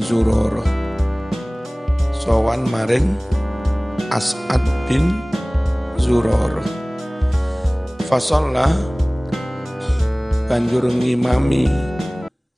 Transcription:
Already playing: E3 A3 C4 D4 F#4
0.00 F#2, snare
0.21 kick
0.31 D4, kick, closed hi-hat
0.62 G2 E3 G3 B3 E4, kick, closed hi-hat
0.67 G4 D5
0.98 D4, kick, closed hi-hat
1.32 B2 B3, snare, closed hi-hat
1.65 D4, closed hi-hat
1.88 C#3, kick
1.99 C#3, kick, closed hi-hat
2.31 kick, closed hi-hat
2.54 G2, closed hi-hat
2.65 G2, snare, closed hi-hat
2.87 closed hi-hat
2.99 kick, closed hi-hat
3.20 closed hi-hat
3.29 G#2 F#3 G#3 B3, kick, closed hi-hat
3.33 D4 G#4
3.65 kick, closed hi-hat
3.98 B2 F#4, snare, closed hi-hat
4.32 F4, closed hi-hat
4.55 C#2, kick
4.62 D3 G#3 B3, closed hi-hat
4.66 C#2 C#4 F4, kick
4.97 kick, closed hi-hat
5.32 F2 C#4, snare, closed hi-hat
5.54 kick
5.66 kick, closed hi-hat
5.96 F#2 E3 G#3 A3 E4, kick, closed hi-hat
6.00 B3 D#4 F#4
6.32 kick, closed hi-hat
6.55 E4
6.65 B2, snare, closed hi-hat
6.98 D#4, closed hi-hat
7.22 kick
7.32 F#2 C#4, kick, closed hi-hat
7.64 B3, kick, closed hi-hat
7.87 E2, closed hi-hat
7.99 E2, snare, closed hi-hat
8.21 closed hi-hat
8.33 kick, closed hi-hat
8.63 F2 C3 F3 A3, kick, closed hi-hat
8.67 D#4 B4
8.99 kick, closed hi-hat
9.32 G2 C4, snare, closed hi-hat
9.66 B3, closed hi-hat
9.88 A2, kick
9.99 A2 A3, kick, closed hi-hat
10.31 kick, closed hi-hat
10.54 D#2
10.66 D#2, snare
10.88 snare
11.00 snare
11.22 snare
11.29 E2 F#3 G#3 C#4, kick, closed hi-hat
11.33 B3 D#4
11.42 E3
11.66 F#4, kick, closed hi-hat
11.99 F#2, snare, closed hi-hat
12.22 E4

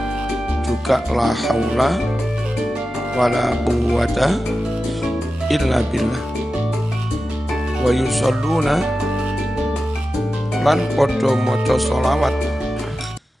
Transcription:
Already playing: G1 D3 F3 A#3 D4 G4 D5 G5
0.10 high bongo, maracas
0.29 F3 A#3 D4 G4, high bongo, short guiro, claves, maracas
0.48 D2 F3 A#3 D4 G4, short guiro, maracas
0.67 D4, muted nylon-string guitar stroke, high bongo, long guiro, maracas
0.86 A#3 D4 F4 G4, high bongo, claves, maracas
1.05 D2, short guiro, maracas
1.23 F3 A#3 D4 G4, low bongo, short guiro, maracas
1.42 D3 A3 D4 F#4 D5 F#5, high bongo, long guiro, claves, maracas
1.62 F#4, high bongo, maracas
1.69 A4 D5
1.80 D3 A3 D4 F#4, high bongo, short guiro, maracas
1.99 A1 A3 D4 F#4 D5, short guiro, claves, maracas
2.06 A4 C5
2.19 A4 D5, muted nylon-string guitar stroke, high bongo, long guiro, maracas
2.38 F#4, high bongo, maracas
2.44 A4 C5
2.56 G1 D3 A3 D4 F#4 A4 D5, high bongo, low bongo, short guiro, claves, maracas
2.75 D4 D5 F5, high bongo, short guiro, maracas
2.94 D3 F3 A#3 D4 G4, high bongo, long guiro, maracas
3.13 G4, high bongo, maracas
3.32 F3 A#3 D4 G4, high bongo, short guiro, claves, maracas
3.51 D2 F3 A#3 D4 G4 D5, short guiro, maracas
3.70 G4, muted nylon-string guitar stroke, high bongo, long guiro, maracas
3.89 F4, high bongo, claves, maracas
4.08 A1 F3 A#3 D4 G4, high bongo, low bongo, short guiro, maracas
4.27 A4, high bongo, short guiro, maracas
4.45 E3 A3 C#4 E4, high bongo, long guiro, claves, maracas
4.65 E4, high bongo, maracas
4.83 E3 A3 C#4 E4, high bongo, short guiro, maracas
5.02 E2 A3 C#4 E4 C#5, short guiro, claves, maracas
5.21 muted nylon-string guitar stroke, high bongo, long guiro, maracas
5.40 E4, high bongo, maracas
5.59 D2 E3 A3 C#4 E4, high bongo, low bongo, short guiro, claves, maracas
5.78 D4, high bongo, short guiro, maracas
5.97 D3 A3 D4 F#4, high bongo, long guiro, maracas
6.16 A4, high bongo, maracas
6.35 D3 A3 D4 F#4, high bongo, short guiro, claves, maracas
6.53 A1 A3 D4 F#4 D5, short guiro, maracas
6.73 A4, muted nylon-string guitar stroke, high bongo, long guiro, maracas
6.92 F#4, high bongo, claves, maracas
7.10 D2 D3 A3 D4 F#4, high bongo, low bongo, short guiro, maracas
7.29 A4, high bongo, short guiro, maracas
7.48 D3 A3 D4 F#4 F#5 A5, high bongo, long guiro, claves, maracas
7.67 F#4, high bongo, maracas
7.74 D5 F#5
7.86 D3 A3 D4 F#4, high bongo, short guiro, maracas
8.05 A1 A3 D4 F#4 D5, short guiro, claves, maracas
8.12 A#4 D5
8.24 A4 D#5, muted nylon-string guitar stroke, high bongo, long guiro, maracas
8.43 F#4, high bongo, maracas
8.50 A#4 D5
8.61 G1 D3 A3 D4 F#4 D5 F#5, high bongo, low bongo, short guiro, claves, maracas
8.81 D4 D5 A5, high bongo, short guiro, maracas
9.00 D3 G3 A#3 D4 A4, high bongo, long guiro, maracas
9.19 A4, high bongo, maracas
9.38 G3 A#3 D4 A4, high bongo, short guiro, claves, maracas
9.57 D2 G3 A#3 D4 A4 D5, short guiro, maracas
9.76 A4, high bongo, long guiro, maracas
9.95 G4, high bongo, claves, maracas
10.14 A1 G3 A#3 D4 A4, high bongo, low bongo, short guiro, maracas
10.33 C5, high bongo, short guiro, maracas
10.51 D#3 A3 C4 D#5 F#5, high bongo, long guiro, claves, maracas
10.71 A4, high bongo, maracas
10.78 A4 D5
10.90 D#3 A3 C4, high bongo, short guiro, maracas
11.08 A2 A3 C4 D#5, short guiro, claves, maracas
11.15 A4 C5
11.28 C5 D#5, muted nylon-string guitar stroke, high bongo, long guiro, maracas
11.47 A4, high bongo, maracas
11.66 D2 A3 C4, high bongo, low bongo, short guiro, claves, maracas
11.85 D4 A4 D5, high bongo, short guiro, maracas
12.03 D3 A3 D4 F#4, high bongo, long guiro, maracas
12.22 A4, high bongo, maracas
12.41 D3 A3 D4 F#4, high bongo, short guiro, claves, maracas
12.60 A1 A3 D4 F#4 D5, short guiro, maracas
12.79 A4, muted nylon-string guitar stroke, high bongo, long guiro, maracas
12.98 F#4, high bongo, claves, maracas

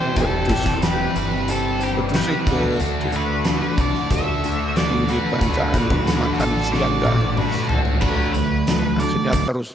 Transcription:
Already playing: E3 G3 C4 D4 E4 G4 C5
0.16 E1 E3 G3 C4 D4 E4 G4 A4 C5, kick, closed hi-hat
0.49 G1 E3 G3 C4 G4, kick, closed hi-hat
0.66 E1, kick
0.82 E3 G3 C4 D4 E4 G4 B4, snare, closed hi-hat
1.16 G1 E3 G3 C4 E4 G4 B4, closed hi-hat
1.48 E3 G3 C4 D4 E4 G4 A4 C5, closed hi-hat
1.80 E3 G3 C4 D4 E4 G4 C5, closed hi-hat
2.14 E3 G3 C4 D4 E4 G4 B4, snare, closed hi-hat
2.47 D2 D3 A3 D4 F#4 A4, kick, closed hi-hat
2.80 D2 D3 A3 D4 F#4, closed hi-hat
3.12 D3 A3 D4 F#4, closed hi-hat
3.16 B4
3.45 D3 A3 D4 F#4 A4, snare, closed hi-hat
3.77 C2 D3 A3 D4 F#4 A4 D5, kick, closed hi-hat
3.95 snare
4.10 D2 D3 A3 D4 F#4 A4 E5, kick, closed hi-hat
4.43 D3 A3 D4 F#4 A4, closed hi-hat
4.76 D3 A3 D4 F#4 A4 D5, snare, closed hi-hat
5.08 D3 A3 D4 F#4 B4, closed hi-hat
5.41 D2 D3 A3 D4 F#4 A4, kick, closed hi-hat
5.74 A1 D3 A3 D4 F#4, kick, closed hi-hat
5.90 D2, kick
6.07 D3 A3 D4 F#4 A4, snare, closed hi-hat
6.33 F#4
6.38 A1 D3 A3 D4 F#4 A4, closed hi-hat
6.57 snare
6.72 D3 A3 D4 F#4 A4 D5, snare
7.05 D3 A3 D4 F#4 A4, high tom
7.21 high tom
7.37 D3 A3 D4 F#4 A4 B4, mid tom
7.69 D2 D3 A3 D4 F#4 A4, floor tom
7.85 floor tom
8.01 D2 D3 F#3 A3 D4 F#4 A4 B4, kick, crash
8.33 D3 F#3 A3 B4, closed hi-hat
8.67 D3 F#3 A3 D4 F#4 A4, snare, closed hi-hat
9.00 D3 F#3 A3 D4 F#4 A4 D5, closed hi-hat
9.32 D2 D3 F#3 A3 D4 F#4 A4 D5, kick, closed hi-hat

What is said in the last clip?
ing wedus. Wedusnya gede tinggi bancaan makan siang nggak habis. Akhirnya terus